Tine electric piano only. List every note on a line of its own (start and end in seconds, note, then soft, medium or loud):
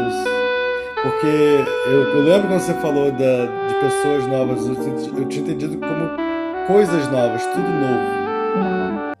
0.00 0.44 B2 medium
0.00 0.45 A3 medium
0.00 0.45 C#4 medium
0.00 0.46 D4 medium
0.00 0.46 F#4 medium
1.97 2.22 B2 medium
1.97 2.23 A3 medium
1.97 2.23 C#4 medium
1.97 2.24 D4 medium
1.97 2.24 A4 medium
2.31 3.25 G3 medium
2.31 3.24 B3 medium
2.31 3.24 C#4 medium
2.31 3.25 E4 medium
4.41 4.71 C3 medium
4.41 4.72 A#3 medium
4.41 4.72 D4 medium
4.41 4.72 D#4 medium
4.41 4.73 G4 medium
4.76 5.02 C3 medium
4.76 5.02 A#3 medium
4.76 5.03 D4 medium
4.76 5.03 D#4 medium
4.76 5.04 A#4 medium
5.11 6.03 D3 medium
5.11 6.03 A3 medium
5.11 6.04 C#4 medium
5.11 6.04 D4 medium
5.11 6.05 F#4 medium
7.54 7.80 D3 medium
7.54 7.81 A3 medium
7.54 7.81 C#4 medium
7.54 7.82 D4 medium
7.54 7.82 F#4 medium
7.89 8.81 E2 medium
7.89 8.82 G3 medium
7.89 8.82 A3 medium
7.89 8.82 B3 medium
7.89 8.83 D4 medium
7.89 8.83 F#5 medium